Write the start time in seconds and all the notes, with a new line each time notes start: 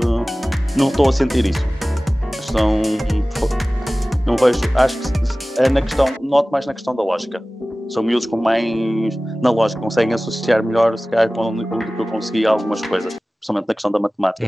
0.02 D2 D3 C#5 E5, kick, closed hi-hat
0.16 F#3 C#4 D4 E4
0.28 F#5, open hi-hat
0.43 D2, closed hi-hat
0.53 kick, clap, closed hi-hat
0.68 open hi-hat
0.79 D5, open hi-hat
0.94 D2, closed hi-hat
1.05 C#5, kick, closed hi-hat
1.20 cross-stick
1.30 D2 B4, open hi-hat
1.45 closed hi-hat
1.55 F#3 C#4 D4 E4 A4, kick, clap, closed hi-hat
1.81 D2 F#3 C#4 D4 E4 A#4, open hi-hat
1.97 cross-stick, closed hi-hat
2.07 F#1 A#3 G#4 F5, kick, closed hi-hat
2.22 G#3 A#3 F4 F#4
2.33 C#5, open hi-hat
2.48 F#1, closed hi-hat
2.58 kick, clap, closed hi-hat
2.84 open hi-hat
2.99 F#1 C5, closed hi-hat
3.09 G#3 A#3 F4 F#4 A#4, kick, closed hi-hat
3.35 F#1 A#4, open hi-hat
3.50 G#3 A#3 F4 F#4, closed hi-hat
3.61 kick, clap, closed hi-hat
3.87 F#1 A4, open hi-hat
4.02 closed hi-hat
4.12 A#1 A4 C5 D5, kick, closed hi-hat
4.27 A#3 C4 D4 G4
4.38 C5, open hi-hat
4.53 A#1, closed hi-hat
4.63 A4, kick, clap, closed hi-hat
4.79 open hi-hat
4.89 open hi-hat
5.04 A#1, closed hi-hat
5.15 D5, kick, closed hi-hat
5.30 cross-stick
5.40 open hi-hat
5.56 closed hi-hat
5.66 A#3 C4 D4 A4, kick, clap, closed hi-hat
5.81 F1
5.91 A#1 A#3 C4 D4 A4, clap, open hi-hat
6.07 clap, closed hi-hat
6.17 G3 A3 A4 B4 F#5, cabasa
6.32 A3 B3 F#4 G4
6.58 A4
6.68 clap
6.95 cabasa
7.10 cabasa
7.19 A3 B3 F#4 G4, cabasa
7.46 cabasa
7.60 A3 B3 F#4 G4, cabasa
7.71 clap
7.97 cabasa
8.13 cabasa
8.23 D3 F#3 E4 C#5 E5, cabasa
8.37 D4 E4 F#4 C#5, cabasa
8.49 cabasa
8.63 D4, cabasa
8.73 clap
8.90 cabasa
9.00 cabasa
9.15 cabasa
9.26 cabasa
9.41 cabasa
9.51 cabasa
9.66 cabasa
9.76 C#4 D4 E4 F#4, clap, cabasa
9.92 cabasa
10.02 C#4 D4 E4 F#4, cabasa
10.18 cabasa
10.28 A#3 G#4 F5, cabasa
10.43 A#3 F4 F#4 G#4, cabasa
10.54 cabasa
10.69 G#4, cabasa
10.79 clap, cabasa
10.95 cabasa
11.05 cabasa
11.20 cabasa
11.30 A#3 F4 F#4 G#4, cabasa
11.46 cabasa
11.56 cabasa
11.70 A#3 F4 F#4 G#4 A#4, cabasa
11.81 clap, cabasa
11.97 cabasa
12.07 A#4, cabasa
12.22 A#4, cabasa
12.33 A#3 D4 A4 C5, cabasa
12.47 A#3 C4 D4 G4, cabasa
12.59 cabasa
12.74 A#4, cabasa
12.84 A#4, clap, cabasa
13.00 cabasa
13.10 cabasa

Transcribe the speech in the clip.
não estou a sentir isso. Estão, não vejo, acho que é na questão, noto mais na questão da lógica. São miúdos com mais, na lógica, conseguem associar melhor, se calhar, com o que eu consegui algumas coisas, principalmente na questão da matemática.